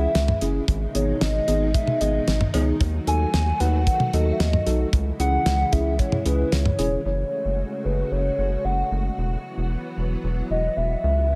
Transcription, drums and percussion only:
0.15 snare, closed hi-hat
0.28 mid tom
0.41 closed hi-hat
0.68 kick, closed hi-hat
0.95 closed hi-hat
1.21 snare, closed hi-hat
1.48 closed hi-hat
1.74 kick, closed hi-hat
1.87 mid tom
2.01 closed hi-hat
2.28 snare, closed hi-hat
2.41 mid tom
2.54 closed hi-hat, cowbell
2.81 kick, closed hi-hat
3.07 closed hi-hat
3.34 snare, closed hi-hat
3.60 closed hi-hat
3.87 kick, closed hi-hat
4.00 mid tom
4.13 closed hi-hat
4.40 snare, closed hi-hat
4.53 mid tom
4.67 closed hi-hat
4.93 kick, closed hi-hat
5.20 closed hi-hat
5.46 snare, closed hi-hat
5.73 kick, closed hi-hat
5.99 kick, closed hi-hat
6.12 mid tom
6.26 closed hi-hat
6.52 snare, closed hi-hat
6.66 mid tom
6.79 closed hi-hat

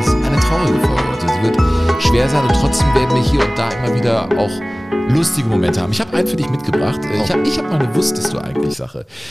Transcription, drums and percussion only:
0.07 kick, closed hi-hat, shaker
0.23 shaker
0.37 kick, shaker
0.53 shaker
0.67 closed hi-hat, shaker
0.84 kick, cross-stick, shaker
0.98 clap, shaker
1.14 shaker
1.28 closed hi-hat, shaker
1.44 shaker
1.58 kick, shaker
1.75 shaker
1.89 cross-stick, closed hi-hat, shaker
2.05 kick, shaker
2.19 shaker
2.35 shaker
2.49 kick, cross-stick, closed hi-hat, shaker
2.65 shaker
2.80 kick, shaker
2.96 cross-stick, shaker
3.10 closed hi-hat, shaker
3.26 kick, shaker
3.40 cross-stick, clap, shaker
3.56 shaker
3.70 closed hi-hat, shaker
3.86 shaker
4.31 cross-stick
5.68 cross-stick
6.74 cross-stick
7.34 cross-stick
7.80 cross-stick
8.25 cross-stick

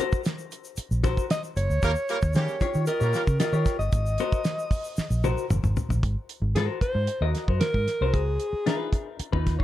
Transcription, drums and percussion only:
0.12 kick, shaker
0.24 snare, closed hi-hat, shaker
0.39 shaker
0.52 closed hi-hat, shaker
0.65 shaker
0.77 closed hi-hat, shaker
0.91 shaker
1.04 kick, snare, closed hi-hat, shaker
1.17 kick, shaker
1.30 snare, closed hi-hat, shaker
1.44 shaker
1.57 closed hi-hat, shaker
1.70 shaker
1.82 kick, closed hi-hat, shaker
1.95 shaker
2.09 closed hi-hat, shaker
2.22 kick, shaker
2.34 snare, closed hi-hat, shaker
2.48 shaker
2.61 kick, closed hi-hat, shaker
2.74 shaker
2.86 closed hi-hat, shaker
3.01 shaker
3.14 snare, closed hi-hat, shaker
3.27 kick, shaker
3.40 snare, closed hi-hat, shaker
3.53 shaker
3.66 kick, snare, closed hi-hat, shaker
3.80 shaker
3.92 kick, closed hi-hat, shaker
4.06 shaker
4.18 closed hi-hat, shaker
4.32 kick, shaker
4.44 snare, closed hi-hat, shaker
4.59 shaker
4.71 kick, open hi-hat, shaker
4.84 shaker
4.97 snare, shaker
5.11 shaker
5.24 high tom, shaker
5.38 shaker
5.50 mid tom, shaker
5.64 mid tom, shaker
5.77 floor tom, shaker
5.90 floor tom, shaker
6.03 kick, closed hi-hat
6.29 closed hi-hat
6.56 snare, closed hi-hat
6.81 kick, closed hi-hat
7.07 closed hi-hat
7.35 snare, closed hi-hat
7.48 kick
7.61 snare, closed hi-hat
7.74 kick
7.87 snare, closed hi-hat
8.14 kick, closed hi-hat
8.40 closed hi-hat
8.67 snare, closed hi-hat
8.93 kick, closed hi-hat
9.19 closed hi-hat
9.33 kick
9.47 kick, snare, closed hi-hat
9.60 kick

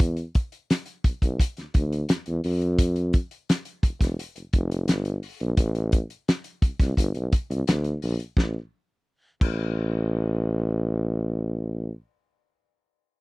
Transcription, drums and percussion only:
0.00 kick, closed hi-hat
0.17 closed hi-hat
0.35 kick, closed hi-hat
0.52 closed hi-hat
0.70 snare, closed hi-hat
0.86 closed hi-hat
1.04 kick, closed hi-hat
1.22 kick, closed hi-hat
1.40 kick, closed hi-hat
1.57 snare, closed hi-hat
1.74 kick, closed hi-hat
1.93 closed hi-hat
2.09 snare, closed hi-hat
2.26 closed hi-hat
2.44 open hi-hat
2.62 closed hi-hat
2.79 kick, closed hi-hat
2.96 closed hi-hat
3.13 kick, closed hi-hat
3.31 closed hi-hat
3.49 snare, closed hi-hat
3.65 closed hi-hat
3.83 kick, closed hi-hat
4.01 kick, snare, closed hi-hat
4.19 closed hi-hat
4.36 closed hi-hat
4.53 kick, closed hi-hat
4.71 closed hi-hat
4.88 snare, closed hi-hat
5.05 closed hi-hat
5.23 open hi-hat
5.40 closed hi-hat
5.57 kick, closed hi-hat
5.75 closed hi-hat
5.92 kick, closed hi-hat
6.10 closed hi-hat
6.28 snare, closed hi-hat
6.44 closed hi-hat
6.62 kick, closed hi-hat
6.80 kick, snare, closed hi-hat
6.97 kick, closed hi-hat
7.15 closed hi-hat
7.32 kick, closed hi-hat
7.51 closed hi-hat
7.67 snare, closed hi-hat
7.84 closed hi-hat
8.02 open hi-hat
8.20 closed hi-hat
8.37 kick, snare
9.41 kick, crash

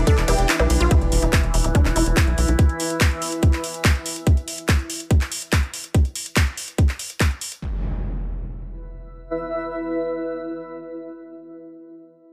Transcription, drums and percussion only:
0.07 kick, closed hi-hat, ride
0.18 clap, closed hi-hat
0.28 open hi-hat, ride, percussion blips
0.39 closed hi-hat
0.49 clap, closed hi-hat, ride
0.59 closed hi-hat, percussion blips
0.70 open hi-hat, ride
0.80 closed hi-hat
0.91 kick, closed hi-hat
1.01 closed hi-hat
1.12 open hi-hat
1.22 closed hi-hat
1.33 kick, clap, closed hi-hat
1.43 closed hi-hat
1.54 open hi-hat
1.64 closed hi-hat
1.75 kick, closed hi-hat
1.85 clap, closed hi-hat
1.96 open hi-hat
2.06 closed hi-hat
2.17 kick, clap, closed hi-hat
2.27 closed hi-hat
2.38 open hi-hat
2.48 closed hi-hat
2.59 kick, closed hi-hat
2.69 closed hi-hat
2.80 open hi-hat
2.90 closed hi-hat
3.01 kick, clap, closed hi-hat
3.11 closed hi-hat
3.22 open hi-hat
3.32 closed hi-hat
3.43 kick, closed hi-hat
3.53 clap, closed hi-hat
3.64 open hi-hat
3.74 closed hi-hat
3.85 kick, clap, closed hi-hat
3.95 closed hi-hat
4.06 open hi-hat
4.16 closed hi-hat
4.27 kick, closed hi-hat
4.37 closed hi-hat
4.48 open hi-hat
4.58 closed hi-hat
4.69 kick, clap, closed hi-hat
4.79 closed hi-hat
4.90 open hi-hat
5.00 closed hi-hat
5.11 kick, closed hi-hat
5.21 clap, closed hi-hat
5.32 open hi-hat
5.42 closed hi-hat
5.53 kick, clap, closed hi-hat
5.63 closed hi-hat
5.74 open hi-hat
5.84 closed hi-hat
5.94 kick, closed hi-hat
6.05 closed hi-hat
6.15 open hi-hat
6.26 closed hi-hat
6.36 kick, clap, closed hi-hat
6.47 closed hi-hat
6.57 open hi-hat
6.68 closed hi-hat
6.78 kick, closed hi-hat
6.89 clap, closed hi-hat
6.99 open hi-hat
7.10 closed hi-hat
7.20 kick, clap, closed hi-hat
7.31 closed hi-hat
7.41 open hi-hat
7.52 closed hi-hat

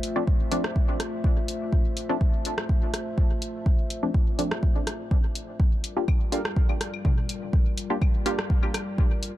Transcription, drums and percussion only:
0.03 open hi-hat
0.27 kick
0.52 open hi-hat
0.64 cross-stick
0.76 kick
1.00 cross-stick, open hi-hat
1.24 kick
1.48 open hi-hat
1.73 kick
1.97 open hi-hat
2.21 kick
2.45 open hi-hat
2.58 cross-stick
2.69 kick
2.94 cross-stick, open hi-hat
3.18 kick
3.42 open hi-hat
3.66 kick
3.90 open hi-hat
4.14 kick
4.39 open hi-hat
4.51 cross-stick
4.63 kick
4.87 cross-stick, open hi-hat
5.11 kick
5.35 open hi-hat
5.60 kick
5.84 open hi-hat
6.08 kick, claves
6.32 open hi-hat
6.45 cross-stick
6.56 kick
6.69 claves
6.81 cross-stick, open hi-hat
6.94 claves
7.05 kick, mid tom
7.29 open hi-hat
7.53 kick
7.78 open hi-hat
8.02 kick, claves
8.26 open hi-hat
8.39 cross-stick
8.50 kick
8.63 claves
8.74 cross-stick, open hi-hat, claves
8.98 kick
9.23 open hi-hat

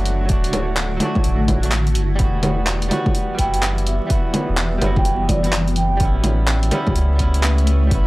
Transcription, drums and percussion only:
0.05 open hi-hat
0.29 kick, closed hi-hat
0.44 open hi-hat
0.53 open hi-hat, low bongo
0.77 clap, closed hi-hat
1.00 open hi-hat, low bongo
1.15 kick, low bongo
1.24 closed hi-hat
1.48 kick, open hi-hat, low bongo
1.63 closed hi-hat
1.72 clap, closed hi-hat
1.87 closed hi-hat
1.95 open hi-hat
2.19 kick, closed hi-hat
2.43 open hi-hat, low bongo
2.67 clap, closed hi-hat
2.82 open hi-hat
2.91 open hi-hat, low bongo
3.06 kick, low bongo
3.15 closed hi-hat
3.38 kick, open hi-hat
3.54 closed hi-hat
3.63 clap, closed hi-hat
3.78 closed hi-hat
3.87 open hi-hat
4.10 kick, closed hi-hat
4.34 open hi-hat, low bongo
4.57 clap, closed hi-hat
4.82 open hi-hat, low bongo
4.96 kick, low bongo
5.05 closed hi-hat
5.29 kick, open hi-hat, low bongo
5.44 closed hi-hat
5.53 clap, closed hi-hat
5.68 closed hi-hat
5.76 open hi-hat
6.00 kick, closed hi-hat
6.24 open hi-hat, low bongo
6.48 clap, closed hi-hat
6.63 open hi-hat
6.71 open hi-hat, low bongo
6.87 kick, low bongo
6.96 closed hi-hat
7.19 kick, open hi-hat
7.34 closed hi-hat
7.43 clap, closed hi-hat
7.58 closed hi-hat
7.67 open hi-hat
7.91 kick, closed hi-hat

